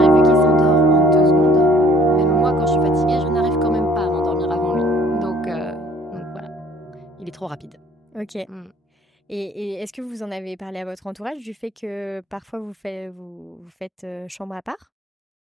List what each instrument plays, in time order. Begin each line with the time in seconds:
Already playing: synth drone D#2 D#3, ambient pad D#4 F#4 F5
4.74 singing bowl A#3
6.15 singing bowl D#3
6.58 singing bowl D#3
6.85 singing bowl C#3